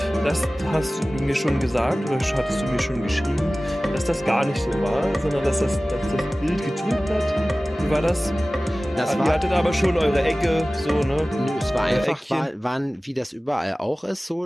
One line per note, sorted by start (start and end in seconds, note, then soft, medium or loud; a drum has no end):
0.00 0.24 D2 loud
0.00 11.58 D3 medium
0.00 2.17 A3 medium
0.00 2.16 C4 medium
0.00 2.16 F4 medium
0.00 0.29 G4 loud
0.00 0.17 D5 loud
0.00 closed hi-hat soft
0.14 0.76 C5 loud
0.14 low conga medium
0.14 cabasa medium
0.30 0.68 D2 medium
0.30 0.59 D4 medium
0.30 closed hi-hat soft
0.30 cabasa soft
0.43 kick loud
0.43 cross-stick medium
0.43 closed hi-hat medium
0.43 cabasa soft
0.60 0.68 G4 medium
0.60 closed hi-hat soft
0.60 low conga medium
0.73 0.85 A1 medium
0.73 1.01 G4 loud
0.73 1.91 A4 medium
0.73 cabasa medium
0.89 closed hi-hat soft
0.89 cabasa soft
1.02 1.18 A4 medium
1.02 kick loud
1.02 closed hi-hat medium
1.02 low conga medium
1.02 cabasa soft
1.18 1.29 C2 loud
1.18 closed hi-hat soft
1.32 1.47 G4 medium
1.32 cabasa medium
1.48 1.69 D2 medium
1.48 1.76 D4 medium
1.48 cross-stick medium
1.48 closed hi-hat soft
1.48 low conga medium
1.48 cabasa soft
1.61 kick loud
1.61 closed hi-hat medium
1.61 cabasa soft
1.77 1.87 D2 medium
1.77 1.85 G4 medium
1.77 closed hi-hat soft
1.90 2.06 A4 medium
1.90 low conga medium
1.90 cabasa medium
2.07 2.19 G5 medium
2.07 closed hi-hat soft
2.07 cabasa soft
2.20 2.59 G1 medium
2.20 6.87 G3 medium
2.20 6.87 A#3 medium
2.20 12.04 F4 medium
2.20 2.48 G4 medium
2.20 3.05 D#5 loud
2.20 kick loud
2.20 closed hi-hat medium
2.20 cabasa soft
2.36 closed hi-hat soft
2.49 2.65 A#4 medium
2.49 low conga medium
2.49 cabasa medium
2.66 3.03 G1 medium
2.66 cabasa soft
2.79 3.07 G4 medium
2.79 kick loud
2.79 cross-stick medium
2.79 closed hi-hat medium
2.79 cabasa soft
2.95 closed hi-hat soft
2.95 low conga medium
3.08 3.55 D2 loud
3.08 3.23 D4 medium
3.08 udu loud
3.08 cabasa medium
3.24 3.37 F4 medium
3.24 closed hi-hat soft
3.24 cabasa soft
3.38 3.98 D5 loud
3.38 kick loud
3.38 closed hi-hat medium
3.38 low conga medium
3.38 cabasa soft
3.54 3.75 G1 medium
3.54 3.82 D5 loud
3.54 closed hi-hat soft
3.67 udu medium
3.67 cabasa medium
3.83 3.93 G1 loud
3.83 3.91 G4 medium
3.83 cross-stick medium
3.83 low conga medium
3.83 cabasa soft
3.96 4.12 F4 medium
3.96 4.55 C5 loud
3.96 kick loud
3.96 closed hi-hat medium
3.96 cabasa soft
4.12 4.22 G1 loud
4.12 closed hi-hat soft
4.25 4.41 G5 loud
4.25 low conga medium
4.25 cabasa medium
4.43 closed hi-hat soft
4.43 cabasa soft
4.55 4.95 G1 medium
4.55 5.16 A#4 loud
4.55 4.71 C5 loud
4.55 kick loud
4.55 closed hi-hat medium
4.55 cabasa soft
4.71 4.99 G4 loud
4.71 closed hi-hat soft
4.71 low conga medium
4.86 cabasa medium
5.01 5.38 G1 loud
5.01 5.29 D4 medium
5.01 cabasa soft
5.15 6.62 D5 loud
5.15 kick loud
5.15 cross-stick medium
5.15 closed hi-hat medium
5.15 low conga medium
5.15 cabasa soft
5.30 5.38 G4 medium
5.30 closed hi-hat soft
5.43 5.91 D2 loud
5.43 5.72 G4 loud
5.43 udu loud
5.43 cabasa medium
5.60 closed hi-hat soft
5.60 low conga medium
5.60 cabasa soft
5.72 5.88 A#4 medium
5.72 kick loud
5.72 closed hi-hat medium
5.72 cabasa soft
5.89 6.10 G1 medium
5.89 closed hi-hat soft
6.02 6.18 G4 medium
6.02 udu medium
6.02 low conga medium
6.02 cabasa medium
6.18 6.29 G1 loud
6.18 6.46 D4 medium
6.18 cross-stick medium
6.18 cabasa soft
6.32 kick loud
6.32 closed hi-hat medium
6.32 cabasa soft
6.48 6.58 G1 loud
6.48 6.55 G4 medium
6.48 closed hi-hat soft
6.48 low conga medium
6.61 6.76 A#4 medium
6.61 cabasa medium
6.77 6.90 G5 loud
6.77 closed hi-hat soft
6.77 cabasa soft
6.91 7.30 D2 loud
6.91 11.58 A3 medium
6.91 9.24 C4 medium
6.91 7.19 G4 medium
6.91 7.00 D#5 loud
6.91 kick loud
6.91 closed hi-hat medium
6.91 low conga medium
6.91 cabasa soft
6.98 7.08 D5 medium
7.07 7.79 D#5 loud
7.07 closed hi-hat soft
7.20 7.36 A4 medium
7.20 cabasa medium
7.37 7.74 D2 medium
7.37 low conga medium
7.37 cabasa soft
7.49 7.78 G4 loud
7.49 kick loud
7.49 cross-stick medium
7.49 closed hi-hat medium
7.49 cabasa soft
7.66 closed hi-hat soft
7.79 8.26 A1 loud
7.79 7.94 D4 medium
7.79 low conga medium
7.79 udu loud
7.79 cabasa medium
7.95 8.08 F4 medium
7.95 closed hi-hat soft
7.95 cabasa soft
8.08 8.63 D5 medium
8.08 kick loud
8.08 closed hi-hat medium
8.08 cabasa soft
8.24 8.46 D2 medium
8.24 8.52 D5 loud
8.24 closed hi-hat soft
8.24 low conga medium
8.38 udu medium
8.38 cabasa medium
8.54 8.64 D2 loud
8.54 8.61 G4 medium
8.54 cross-stick medium
8.54 cabasa soft
8.67 8.83 F4 medium
8.67 9.22 C5 medium
8.67 kick loud
8.67 closed hi-hat medium
8.67 low conga medium
8.67 cabasa soft
8.84 8.93 D2 loud
8.84 closed hi-hat soft
8.96 9.12 G5 loud
8.96 cabasa medium
9.12 closed hi-hat soft
9.12 low conga medium
9.12 cabasa soft
9.25 9.65 D2 medium
9.25 11.59 D4 medium
9.25 9.41 C5 loud
9.25 9.81 G5 loud
9.25 kick loud
9.25 closed hi-hat medium
9.25 cabasa soft
9.42 9.70 G4 loud
9.42 closed hi-hat soft
9.55 low conga medium
9.55 cabasa medium
9.71 10.09 D2 medium
9.71 9.99 D4 medium
9.71 cabasa soft
9.84 11.28 F5 loud
9.84 kick loud
9.84 cross-stick medium
9.84 closed hi-hat medium
9.84 cabasa soft
10.01 10.08 G4 medium
10.01 closed hi-hat soft
10.01 low conga medium
10.13 10.62 A1 medium
10.13 10.42 G4 loud
10.13 udu loud
10.13 cabasa medium
10.30 closed hi-hat soft
10.30 cabasa soft
10.43 10.59 A4 medium
10.43 kick loud
10.43 closed hi-hat medium
10.43 low conga medium
10.43 cabasa soft
10.60 10.81 D2 medium
10.60 closed hi-hat soft
10.72 10.88 G4 medium
10.72 udu medium
10.72 cabasa medium
10.89 10.99 D2 loud
10.89 11.17 D4 medium
10.89 cross-stick medium
10.89 closed hi-hat soft
10.89 low conga medium
10.89 cabasa soft
11.02 kick loud
11.02 closed hi-hat medium
11.02 cabasa soft
11.18 11.29 D2 loud
11.18 11.26 G4 medium
11.18 closed hi-hat soft
11.31 11.46 A4 medium
11.31 low conga medium
11.31 cabasa medium
11.48 11.61 G5 medium
11.48 closed hi-hat soft
11.48 cabasa soft
11.61 12.00 G1 loud
11.61 12.04 D3 medium
11.61 12.04 G3 medium
11.61 12.04 A#3 medium
11.61 11.89 G4 medium
11.61 12.04 D#5 loud
11.61 kick loud
11.61 closed hi-hat medium
11.61 cabasa soft
11.77 closed hi-hat soft
11.90 12.04 A#4 medium
11.90 low conga medium
11.90 cabasa medium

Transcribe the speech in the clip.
Das hast du mir schon gesagt oder hattest du mir schon geschrieben, dass das gar nicht so war, sondern dass das, dass das Bild getrügt hat. Wie war das? Ah, Ihr war, hattet aber schon eure Ecke, so, ne? Nö, es war Äh, einfach, war, waren, wie das überall auch ist, so.